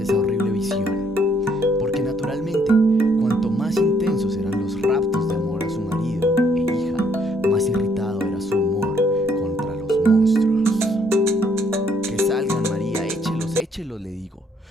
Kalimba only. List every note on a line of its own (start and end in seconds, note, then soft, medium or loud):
0.09 0.40 G4 medium
0.40 0.71 G3 medium
0.71 1.17 D5 medium
0.86 1.17 D4 medium
1.17 1.47 G4 medium
1.47 1.78 D3 medium
1.62 2.08 B4 medium
1.94 2.24 D4 medium
2.23 2.54 D3 medium
2.54 3.00 A4 medium
2.69 3.00 A3 medium
3.00 3.30 D4 medium
3.30 3.61 G3 medium
3.77 4.07 G4 medium
4.07 4.38 G3 medium
4.53 4.83 D4 medium
4.83 5.14 G4 medium
5.14 5.45 E3 medium
5.30 5.76 C5 medium
5.61 5.91 E4 medium
5.92 6.22 E3 medium
6.22 6.68 B4 medium
6.37 6.68 B3 medium
6.68 6.98 E4 medium
6.99 7.29 G3 medium
7.14 7.60 E5 medium
7.44 7.75 G4 medium
7.74 8.05 G3 medium
8.21 8.51 D4 medium
8.52 8.82 G4 medium
8.82 9.13 D3 medium
8.98 9.43 B4 medium
9.29 9.59 D4 medium
9.59 9.89 D3 medium
9.90 10.35 A4 medium
10.05 10.36 A3 medium
10.36 10.66 D4 medium
10.66 10.97 G3 medium
10.81 11.27 E5 medium
11.12 11.42 G4 medium
11.42 11.73 G3 medium
11.73 12.19 D5 medium
11.88 12.19 D4 medium
12.19 12.49 G4 medium
12.50 12.80 E3 medium
12.65 13.11 C5 medium
12.95 13.26 E4 medium
13.26 13.56 E3 medium
13.56 13.60 B4 medium